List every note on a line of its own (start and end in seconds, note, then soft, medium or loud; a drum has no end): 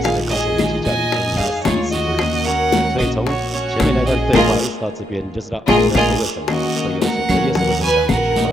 0.00 0.79 A#1 medium
0.00 0.16 F5 medium
0.04 0.31 D#3 medium
0.04 0.31 G#3 medium
0.04 0.32 D#4 medium
0.04 0.31 F4 medium
0.04 0.16 G#4 medium
0.04 high bongo medium
0.04 high conga soft
0.04 long guiro medium
0.30 0.58 D#4 soft
0.30 0.58 F4 soft
0.30 0.82 G#4 medium
0.30 0.59 G#4 medium
0.30 0.81 D#5 loud
0.30 high bongo soft
0.30 high conga soft
0.34 0.58 G#3 soft
0.58 0.85 D#3 medium
0.58 0.85 G#3 medium
0.58 0.85 D#4 medium
0.58 0.85 F4 medium
0.58 1.11 D#5 medium
0.58 high bongo medium
0.58 high conga medium
0.58 short guiro medium
0.58 claves medium
0.84 1.36 A#2 medium
0.84 1.12 D#4 soft
0.84 1.12 F4 soft
0.84 1.35 D#5 medium
0.84 1.39 G#5 loud
0.84 high conga soft
0.84 short guiro medium
0.88 1.12 G#3 soft
1.12 1.39 A#4 medium
1.12 muted steel-string acoustic guitar stroke medium
1.12 high bongo medium
1.12 high conga soft
1.12 long guiro medium
1.37 1.64 F2 medium
1.37 1.91 D#4 medium
1.37 1.65 G#4 medium
1.37 1.63 F5 medium
1.37 high bongo soft
1.37 high conga soft
1.64 2.94 D#2 medium
1.64 1.92 D#3 medium
1.64 1.92 G#3 medium
1.64 1.92 D#4 medium
1.64 1.90 F4 medium
1.64 1.90 C#5 medium
1.64 high bongo medium
1.64 low bongo medium
1.64 high conga medium
1.64 short guiro medium
1.64 claves medium
1.68 1.91 F4 medium
1.91 2.20 G#3 soft
1.91 2.19 D#4 soft
1.91 2.19 F4 soft
1.91 2.42 F#4 medium
1.91 2.45 F#4 medium
1.91 2.47 D#5 loud
1.91 high bongo soft
1.91 short guiro medium
2.19 2.45 D#3 medium
2.19 2.46 A#3 medium
2.19 2.46 C#4 medium
2.19 2.46 F#4 medium
2.19 high bongo medium
2.19 high conga soft
2.19 long guiro medium
2.19 claves medium
2.45 2.73 A#3 soft
2.45 2.99 C#4 medium
2.45 2.73 C#4 soft
2.45 2.72 F#4 medium
2.45 3.00 A#4 medium
2.45 2.98 F#5 loud
2.45 high conga soft
2.72 2.99 D#3 medium
2.72 2.99 A#3 medium
2.72 3.00 C#4 medium
2.72 2.99 F#4 medium
2.72 high bongo medium
2.72 high conga loud
2.72 short guiro medium
2.98 3.77 A#1 medium
2.98 3.27 C#4 soft
2.98 3.12 F#4 medium
2.98 3.52 F#4 medium
2.98 3.26 F#4 medium
2.98 3.11 D#5 medium
2.98 high conga soft
2.98 short guiro medium
2.98 claves medium
3.03 3.26 A#3 soft
3.26 3.52 F#4 medium
3.26 3.51 C#5 medium
3.26 muted steel-string acoustic guitar stroke medium
3.26 high bongo medium
3.26 high conga soft
3.26 long guiro medium
3.53 4.06 C#4 medium
3.53 4.03 F#4 medium
3.53 4.08 C#5 medium
3.53 high conga soft
3.80 4.31 A#1 medium
3.80 4.06 D#3 medium
3.80 4.06 A#3 medium
3.80 4.07 C#4 medium
3.80 4.06 F#4 medium
3.80 high bongo medium
3.80 low bongo medium
3.80 high conga medium
3.80 short guiro medium
3.80 claves medium
4.06 4.33 A#3 soft
4.06 4.34 C#4 soft
4.06 4.33 F#4 soft
4.06 4.33 G#4 medium
4.06 4.34 G#4 medium
4.06 4.34 D#5 medium
4.06 short guiro medium
4.33 4.54 A#1 medium
4.33 4.51 G#3 medium
4.33 4.52 A#3 medium
4.33 4.52 D#4 medium
4.33 4.52 F4 loud
4.33 4.52 F4 medium
4.33 4.51 G#4 medium
4.33 4.52 G#4 medium
4.33 4.52 A#4 medium
4.33 4.52 D#5 medium
4.33 low bongo loud
4.33 high conga medium
4.33 long guiro medium
4.33 claves loud
5.68 5.88 A#1 medium
5.68 5.86 G#3 loud
5.68 5.86 A#3 medium
5.68 5.86 D#4 medium
5.68 5.85 F4 loud
5.68 5.86 F4 medium
5.68 5.86 G#4 loud
5.68 5.86 G#4 medium
5.68 5.86 A#4 loud
5.68 5.86 D#5 medium
5.68 low bongo medium
5.68 high conga loud
5.68 long guiro medium
5.68 claves medium
5.94 6.15 A#1 medium
5.94 6.12 G#3 medium
5.94 6.12 A#3 medium
5.94 6.12 D#4 medium
5.94 6.12 F4 medium
5.94 6.13 F4 loud
5.94 6.13 G#4 loud
5.94 6.13 G#4 medium
5.94 6.12 A#4 medium
5.94 6.13 A#4 medium
5.94 6.13 D#5 medium
5.94 low bongo medium
5.94 high conga medium
5.94 long guiro medium
5.94 claves medium
6.48 7.01 D#3 medium
6.48 7.01 A#3 medium
6.48 7.02 C#4 medium
6.48 6.99 F#4 medium
6.48 7.02 F#4 medium
6.48 6.99 D#5 medium
6.48 high bongo medium
6.48 high conga soft
6.48 long guiro medium
6.48 claves medium
6.76 7.28 A#4 medium
6.76 high conga soft
7.02 7.28 D#3 medium
7.02 7.28 A#3 soft
7.02 7.29 C#4 medium
7.02 7.27 F#4 medium
7.02 7.53 A#4 medium
7.02 7.53 F#5 loud
7.02 high bongo medium
7.02 high conga loud
7.02 short guiro medium
7.28 8.05 D#2 medium
7.28 7.55 A#3 medium
7.28 7.55 C#4 medium
7.28 7.81 C#4 medium
7.28 7.55 F#4 medium
7.28 high bongo soft
7.28 high conga soft
7.28 low conga medium
7.28 short guiro medium
7.28 claves medium
7.55 7.82 A#4 medium
7.55 7.81 F#5 medium
7.55 muted steel-string acoustic guitar stroke medium
7.55 high bongo medium
7.55 high conga soft
7.55 low conga medium
7.55 long guiro medium
7.82 8.35 F#4 medium
7.82 8.08 B4 loud
7.82 8.08 G#5 loud
7.82 high bongo soft
7.82 high conga soft
8.09 8.51 A#1 loud
8.09 8.51 D#3 soft
8.09 8.51 A#3 soft
8.09 8.51 C#4 soft
8.09 8.51 F#4 medium
8.09 8.51 A#4 medium
8.09 8.51 F#5 medium
8.09 high bongo soft
8.09 low bongo medium
8.09 high conga soft
8.09 short guiro medium
8.09 claves medium
8.36 8.51 D#4 medium
8.36 high bongo soft
8.36 high conga medium
8.36 short guiro medium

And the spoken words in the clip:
是在告诉你，计较一些，你要三次不认我。所以从前面那段对话一直到这边，你就知道啊，门徒为什么会忧愁。所以耶稣为什么讲这一句话？